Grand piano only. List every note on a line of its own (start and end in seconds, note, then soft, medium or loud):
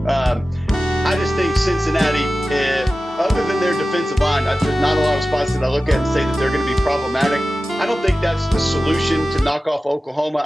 0.00 0.68 G3 medium
0.00 0.72 G#3 soft
0.00 0.70 A3 medium
0.00 0.71 C4 medium
0.00 0.71 E4 medium
0.68 1.69 G3 medium
0.68 1.69 A3 medium
0.68 1.70 D4 medium
0.72 0.77 E4 medium
0.79 1.74 F#5 medium
2.00 3.00 G3 medium
2.00 3.01 A3 medium
2.00 3.01 D4 medium
2.04 3.02 F#4 medium
3.30 4.30 G3 medium
3.30 4.31 A3 medium
3.30 4.31 D4 medium
3.34 4.32 F#5 medium
4.60 5.60 G3 medium
4.60 5.61 A3 medium
4.60 5.62 D4 medium
4.65 5.63 F#4 medium
5.90 6.91 G3 medium
5.90 6.91 A3 medium
5.90 6.92 D4 medium
5.95 5.99 D#4 medium
6.01 6.96 E4 medium
7.21 8.21 G3 medium
7.21 8.22 A3 medium
7.21 8.23 D4 medium
7.26 8.24 G4 medium
8.51 9.51 G3 medium
8.51 9.52 A3 medium
8.51 9.53 C4 medium
8.55 9.53 E4 loud